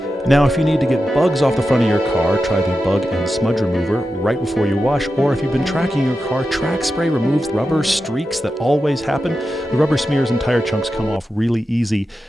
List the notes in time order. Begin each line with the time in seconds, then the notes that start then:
0.02 F#2 E4 A4 B4
0.24 F#4 A5
0.45 C#4 C#5
0.65 E4 A5
0.86 C#4 B4
1.07 B3 F#4 E5
1.28 A4
1.47 A3 A4 A5
1.68 B3 E4 C#5
1.88 B4 F#5
2.10 A4 B4
2.30 F#4 A5
2.50 C#4 C#5
2.71 E4 A5
2.91 C#4 B4
3.12 B3 F#4 E5
3.32 A4
3.53 A3 A4 A5
3.73 B3 E4 C#5
3.94 B4 F#5
4.15 E2 E4 F#4 G4 B4
4.35 E4 F#5
4.56 B3 B4 C#5
4.77 D4 F#5
4.98 C#4 B4
5.18 G3 E4 D5
5.38 G4
5.58 F#3 F#4 F#5
5.79 G3 C#5
6.00 G4 E5
6.21 F#4 B4
6.40 E4 F#5
6.61 B3 B4 C#5
6.82 D4 F#5
7.02 C#4 B4
7.22 G3 E4 D5
7.43 G4
7.63 F#3 F#4 F#5
7.83 G3 C#5
8.04 G4 E5
8.24 F#2 E4 A4 B4
8.46 F#4 A5
8.67 C#5
8.87 E4 A5
9.07 C#4 B4
9.28 B3 F#4 E5
9.49 A4
9.70 A3 A4 A5
9.90 B3 C#5
10.11 B4 F#5
10.32 A4 B4
10.52 F#4 A5
10.72 C#5
10.93 E4 A5